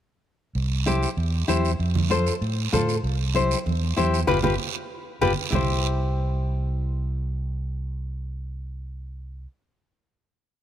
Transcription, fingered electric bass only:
0.55 C2
1.17 E2
1.48 E2
1.79 F2
2.41 A2
2.73 A2
3.04 C2
3.67 E2
3.98 E2
4.28 G1
4.44 G1
5.21 G1
5.53 C2

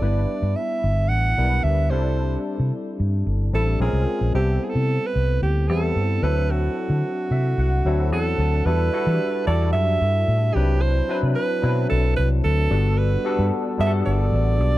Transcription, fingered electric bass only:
0.02 G1
0.42 G2
0.84 G1
1.10 A1
1.38 B1
1.64 D2
1.91 C2
2.59 C3
3.00 G2
3.27 G1
3.53 A1
3.80 A#1
3.93 C2
4.21 A#1
4.35 C2
4.75 C3
5.16 C2
5.42 D2
5.69 E2
5.96 G2
6.22 D2
6.90 D3
7.31 C3
7.58 C2
7.85 D2
8.12 E2
8.38 D2
8.66 E2
9.07 E3
9.47 E2
9.74 F#2
10.01 G2
10.28 A2
10.55 C2
11.23 C3
11.63 B2
11.91 B1
12.18 C2
12.45 D2
12.71 G1
13.39 G2
13.79 G2
14.07 G1
14.32 A1
14.60 B1

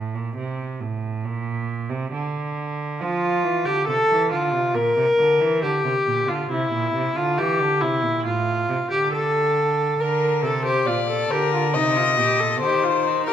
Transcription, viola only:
2.99 F4
3.65 G4
3.87 A4
4.31 F4
4.75 A#4
5.63 G4
6.28 F4
6.51 E4
7.16 F4
7.38 G4
7.81 E4
8.25 F4
8.91 G4
9.13 A4
10.00 A#4
10.44 A4
10.65 G4
10.87 F4
11.09 A4
11.31 G4
11.53 F4
11.75 D#4
11.97 F4
12.19 G4
12.40 A4
12.62 G4
12.83 F4
13.06 D#4
13.27 G4

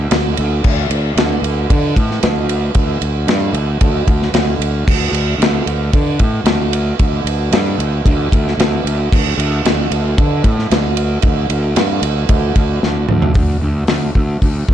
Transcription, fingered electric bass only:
0.11 D2
0.38 D2
0.65 D2
0.90 D2
1.16 D2
1.42 D2
1.70 D3
1.96 A2
2.23 D2
2.75 D2
3.01 D2
3.27 G2
3.53 D2
3.81 D2
4.07 D2
4.33 D2
4.59 D2
4.88 D2
5.12 D2
5.38 D2
5.66 D2
5.93 D3
6.20 A2
6.44 D2
7.00 D2
7.24 D2
7.51 G2
7.78 D2
8.05 D2
8.32 D2
8.57 D2
8.84 D2
9.12 D2
9.37 D2
9.65 D2
9.91 D2
10.18 D3
10.44 A2
10.70 D2
11.23 D2
11.49 D2
11.76 G2
12.02 D2
12.29 D2
12.56 D2
12.83 D2
13.10 D2
13.35 D2
13.62 D2
13.89 D2
14.15 D2
14.42 D2
14.69 D2

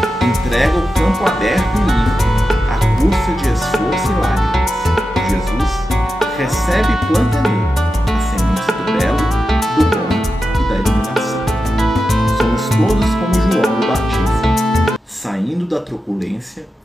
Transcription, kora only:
Already playing: F#3 D4 F#4 A4
0.21 F#3
0.52 D5
0.95 F#3
1.26 D4
1.58 F#3
1.88 F#4
2.19 F#3
2.50 A4
2.81 F#3
3.12 F#3
3.61 D4
3.92 F#3
4.23 F#4
4.54 F#3
4.85 A4
5.16 F#3
5.47 D5
5.91 F#3
6.21 D4
6.53 F#3
6.83 F#4
7.15 A3
7.33 A4
7.46 F#3
7.77 D4
8.07 A3
8.56 C4
8.87 A3
9.18 E4
9.49 A3
9.80 A4
10.11 A3
10.42 B4
10.85 A3
11.16 C4
11.47 A3
11.78 E4
12.09 A3
12.40 A4
12.71 A3
13.02 A3
13.51 C4
13.82 A3
14.13 E4
14.43 A3
14.74 A4

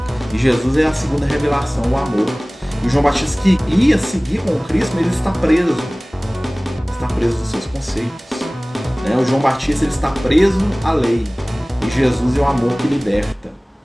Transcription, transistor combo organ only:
0.08 A2
0.96 A2
1.09 E3
1.40 E3
1.52 B2
1.74 A2
1.84 B2
1.96 F#3
2.27 B2
2.71 A2
2.84 F#3
2.94 B2
3.28 B2
3.37 B3
3.59 A2
4.47 A2
4.59 E3
4.91 E3
5.03 B2
5.25 A2
5.35 B2
5.47 F#3
5.78 B2
6.22 A2
6.35 F#3
6.44 B2
6.78 B2
6.88 B3
7.10 A2
7.98 A2
8.10 E3
8.41 E3
8.53 B2
8.75 A2
8.85 B2
8.97 F#3
9.29 B2
9.73 A2
9.84 F#3
9.94 B2
10.28 B2
10.38 B3
10.60 A2
11.47 A2
11.60 E3
11.91 E3
12.04 B2
12.25 A2
12.35 B2
12.47 F#3
12.79 B2
13.23 A2

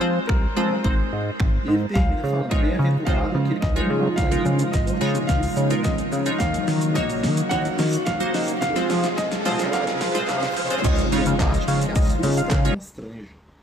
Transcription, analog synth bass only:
0.01 F3
0.29 C2
0.57 F3
0.85 G#1
1.12 G#2
1.40 G#1
1.68 G#2
1.95 C#2
2.23 C#3
2.51 G#1
2.79 C#3
3.07 C#2
3.34 C#3
3.62 C#2
3.90 C#3
4.18 C#2
4.45 C#3
4.74 G#1
5.01 C#3
5.29 C#2
5.57 C#3
5.85 C#2
6.12 C#3
6.40 D#2
6.68 D#3
6.96 A#1
7.23 D#3
7.51 D#2
7.79 D#3
8.07 D#2
8.34 D#3
8.62 F2
8.90 F3
9.18 C2
9.46 F3
9.73 F2
10.01 F3
10.29 F2
10.57 F3
10.84 C#2
11.12 C#3
11.26 C#3
11.40 C#2
11.68 C#3
11.96 C#2
12.23 C#3
12.51 C#3

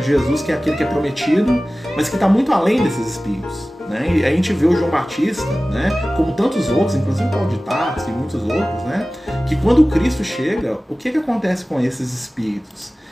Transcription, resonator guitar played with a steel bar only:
Already playing: C5
0.18 D#5
0.68 F5
1.21 D#5
1.48 D5
1.84 C5
2.78 A#4
5.10 C5
5.39 D#5
5.90 F5
6.42 D#5
6.54 D5
6.69 D#5
7.18 F5
7.32 D#5
7.70 G5
8.50 F5
9.01 D#5
9.28 F5
10.32 C5

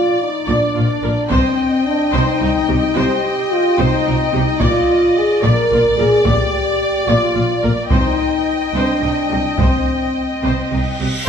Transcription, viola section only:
0.47 D5
0.75 F4
1.03 A#4
1.30 C5
2.13 C5
2.41 D#4
2.68 G4
2.95 C5
3.79 C5
4.06 D#4
4.34 G4
4.61 D5
5.43 D5
5.72 F4
5.98 A#4
6.26 D5
7.08 D5
7.35 F4
7.63 A#4
7.91 C5
8.75 C5
9.02 D#4
9.30 G4
9.59 C5
10.43 C5
10.72 D#4
11.00 G4

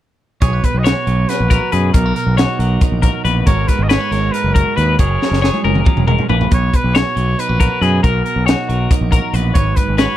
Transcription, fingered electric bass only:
0.42 B1
0.74 B1
1.07 B1
1.40 A#1
1.73 F#2
1.94 B1
2.27 B1
2.59 B1
2.92 A#1
3.25 A#1
3.47 G#1
3.79 G#1
4.11 G#1
4.44 F#1
4.78 D#2
4.99 F#1
5.31 F#1
5.65 F#1
5.97 E1
6.30 A#1
6.52 B1
6.84 B1
7.16 B1
7.49 A#1
7.81 F#2
8.04 B1
8.36 B1
8.69 B1
9.01 A#1
9.33 A#1
9.56 G#1
9.88 G#1

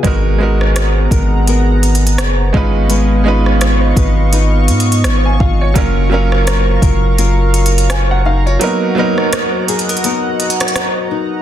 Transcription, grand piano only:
0.03 G#3 B3 D#4 F#4
0.07 A#4
0.38 G#3 B3 D#4 F#4
0.43 A#4
2.53 G#3 C#4 D#4 F4
2.57 B4
3.24 G#3 C#4 D#4 F4
3.28 B4
5.25 G#5
5.41 F5
5.61 C#5
5.74 F#3 A#3 C#4 F4
5.78 A#4
6.10 F#3 A#3 C#4 F4
6.14 A#4
7.91 G#5
8.11 F#5
8.26 F5
8.46 C#5
8.59 F#3 A#3 B3 D#4
8.64 A#4
8.95 F#3 A#3 B3 D#4
8.99 A#4

